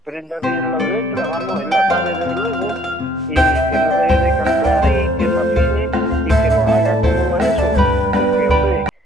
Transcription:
0.42 nylon-string guitar C3, charango G4 C5
0.79 nylon-string guitar G3, charango A4 D5
1.15 nylon-string guitar C3, charango C5 E5
1.24 charango E5
1.33 charango E5
1.40 charango E5
1.49 charango E5
1.53 nylon-string guitar G3, charango E5
1.71 charango D5 G5
1.88 nylon-string guitar F2, charango C5 F5
1.97 charango F5
2.06 charango F5
2.15 charango F5
2.21 charango F5
2.25 nylon-string guitar C3, charango F5
2.37 charango F5
2.45 charango F5
2.53 charango F5
2.61 nylon-string guitar F4, charango F5
2.69 charango F5
2.76 charango F5
2.84 charango F5
3.00 nylon-string guitar C3
3.36 nylon-string guitar C3, charango E4 G4 C5 E5 G5, quena G5, bombo low
3.55 quena E5
3.72 nylon-string guitar G3 C4 E4, charango E4 C5 E5 G5, quena E5
3.91 charango E4 C5 G5, quena D5
4.08 nylon-string guitar G2, charango E4 G4 C5 E5 G5, quena C5, bombo low
4.44 nylon-string guitar G3 C4 E4, charango E4 C5 E5 G5, quena E5, bombo rim
4.64 charango E4 C5 G5, quena D5, bombo low
4.82 nylon-string guitar F2, charango A4 C5 F5, quena D5, bombo low
4.88 quena C5
5.19 nylon-string guitar A3 C4 F4, charango A4 C5 F5, quena C5
5.36 charango C5 F5
5.56 nylon-string guitar C3, charango A4 C5 F5, bombo low
5.92 nylon-string guitar A3 C4 F4, charango A4 C5 F5, bombo rim
6.11 charango C5 F5, bombo low
6.29 nylon-string guitar A2, charango E4 A4 C5 E5 A5, quena E5, bombo low
6.50 quena E5
6.66 nylon-string guitar A3 C4 E4, charango E4 A4 E5 A5, quena E5
6.85 charango E4 A4 A5, quena D5
7.03 nylon-string guitar E2, charango E4 A4 C5 E5 A5, quena C5, bombo low
7.39 nylon-string guitar A3 C4 E4, charango E4 A4 E5 A5, quena E5, bombo rim
7.58 charango E4 A4 A5, quena D5, bombo low
7.76 nylon-string guitar G2, charango G4 B4 D5 G5 B5, quena B4, bombo low
8.13 nylon-string guitar G3 B3 D4, charango B4 D5 G5 B5, quena B4, bombo rim
8.33 charango B4 D5 B5
8.49 nylon-string guitar D3, charango G4 B4 D5 G5 B5, bombo low

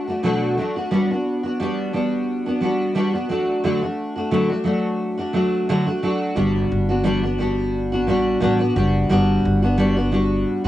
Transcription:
0.07 steel-string acoustic guitar A3 D4 F#4
0.23 steel-string acoustic guitar B2 F#3 A3 D4 F#4
0.57 steel-string acoustic guitar F#3 A3 D4 F#4
0.76 steel-string acoustic guitar A3 D4 F#4
0.91 steel-string acoustic guitar G3 B3 D4 F#4
1.11 steel-string acoustic guitar B3 D4 F#4
1.43 steel-string acoustic guitar B3 D4 F#4
1.60 steel-string acoustic guitar G3 B3 D4 F#4
1.93 steel-string acoustic guitar G3 B3 D4 F#4
2.46 steel-string acoustic guitar B3 D4 F#4
2.61 steel-string acoustic guitar G3 B3 D4 F#4
2.95 steel-string acoustic guitar G3 B3 D4 F#4
3.13 steel-string acoustic guitar B3 D4 F#4
3.29 steel-string acoustic guitar F#3 A3 D4 F#4
3.64 steel-string acoustic guitar D3 F#3 A3 D4 F#4
3.82 steel-string acoustic guitar A3 D4 F#4
4.16 steel-string acoustic guitar A3 D4 F#4
4.31 steel-string acoustic guitar D3 F#3 A3 D4 F#4
4.49 steel-string acoustic guitar A3 D4 F#4
4.64 steel-string acoustic guitar F#3 A3 D4 F#4
5.18 steel-string acoustic guitar A3 D4 F#4
5.33 steel-string acoustic guitar F#3 A3 D4 F#4
5.69 steel-string acoustic guitar D3 F#3 A3 D4 F#4
5.86 steel-string acoustic guitar A3 D4 F#4
6.03 steel-string acoustic guitar F#3 A3 D4 F#4
6.36 upright bass G1, steel-string acoustic guitar G3 B3 D4 F#4
6.72 upright bass G1
6.89 steel-string acoustic guitar B3 D4 F#4
7.04 steel-string acoustic guitar G3 B3 D4 F#4
7.23 steel-string acoustic guitar B3 D4 F#4
7.38 steel-string acoustic guitar G3 B3 D4 F#4
7.92 steel-string acoustic guitar B3 D4 F#4
8.07 upright bass A1, steel-string acoustic guitar G3 B3 D4 F#4
8.40 upright bass A1, steel-string acoustic guitar G3 B3 D4 F#4
8.59 steel-string acoustic guitar B3 D4 F#4
8.76 upright bass F#1, steel-string acoustic guitar G3 B3 D4 F#4
9.09 upright bass G1, steel-string acoustic guitar G3 B3 D4 F#4
9.45 upright bass G1
9.62 steel-string acoustic guitar B3 D4 F#4
9.78 steel-string acoustic guitar G3 B3 D4 F#4
9.96 steel-string acoustic guitar B3 D4 F#4
10.12 steel-string acoustic guitar G3 B3 D4 F#4
10.64 steel-string acoustic guitar F#4

